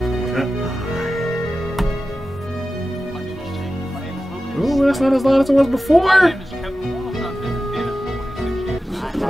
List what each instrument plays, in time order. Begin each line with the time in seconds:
Already playing: double bass section B1, cello section B2, viola section B3, clarinet F#4, violin section D#5 F#5
0.21 double bass section B1, cello section B2
0.53 viola section B3, clarinet G#4, violin section D#5 F#5
0.84 double bass section E1, cello section E2, viola section G#3, clarinet A#4, violin section C#5 E5
1.15 viola section G#3, violin section C#5 E5
1.46 double bass section E1, cello section E2, clarinet G#4
1.78 viola section G#3, violin section C#5 E5
2.09 double bass section F#1, cello section F#2, clarinet G#4
2.42 viola section B3, violin section D#5
2.72 double bass section F#1, cello section F#2, clarinet F#4
3.05 viola section B3, violin section D#5
3.35 double bass section F#1, cello section F#2, viola section A#3, clarinet E4, violin section C#5 F#5
3.53 clarinet D#4
3.68 viola section A#3, clarinet C#4, violin section C#5 F#5
3.86 clarinet B3
3.99 double bass section F#1, cello section F#2, clarinet C#4
4.16 clarinet D#4
4.31 viola section A#3, clarinet E4, violin section C#5 F#5
4.62 double bass section B1, cello section B2, viola section B3, clarinet F#4, violin section D#5 F#5
4.93 double bass section B1, cello section B2, viola section B3, violin section D#5 F#5
5.25 double bass section B1, cello section B2, viola section B3, violin section D#5 F#5
5.57 double bass section B1, cello section B2, viola section B3, clarinet A#4, violin section D#5 F#5
5.88 double bass section B1, cello section B2, viola section B3, clarinet B4, violin section D#5 F#5
6.19 double bass section B1, cello section B2, viola section B3, violin section D#5 F#5
6.51 double bass section B1, cello section B2, viola section B3, clarinet F#4, violin section D#5 F#5
6.82 double bass section B1, cello section B2, viola section B3, violin section D#5 F#5
7.13 double bass section B1, timpani B2, cello section B2, viola section A#3, clarinet G#4, violin section E5 F#5
7.44 double bass section B1, cello section B2, viola section A#3, violin section E5 F#5
7.75 double bass section B1, cello section B2, viola section A#3, violin section E5 F#5
8.05 double bass section B1, cello section B2, viola section A#3, violin section E5 F#5
8.36 double bass section B1, cello section B2, viola section A#3, clarinet F#4, violin section E5 F#5
8.67 double bass section B1, cello section B2, viola section A#3, violin section E5 F#5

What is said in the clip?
Okay. My name is Jay. My name is Lucas. Ooh, that's not as loud as it was before. My name is Kevin Walsh. I've been in theater for 26 years.